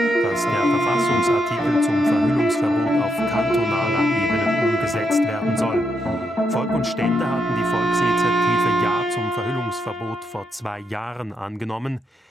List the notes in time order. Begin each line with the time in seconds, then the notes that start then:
Already playing: A#4 E5
0.15 F4
0.31 A#1 F4
0.47 A#2
0.62 F1 D4
0.94 A#3
1.10 F2 A#3
1.26 F4
1.58 A#1 A#2 D4
1.74 D4
1.90 F1
2.06 A3
2.22 C2 A3
2.38 E4 F4
2.54 D4
2.70 A2
2.86 F1 D4 E4
3.18 C2 A3
3.34 A3
3.50 F4
3.66 F1
3.82 A2
3.98 D4
4.14 C2
4.30 A3
4.46 F1 A3
4.62 F4
4.78 C2
4.94 A2
5.09 D4
5.41 F1 A3
5.57 A3
5.73 C2 F4
6.05 F2 A2
6.37 A3
6.53 A3
6.69 C2 A3
7.01 A#1 A#3 F4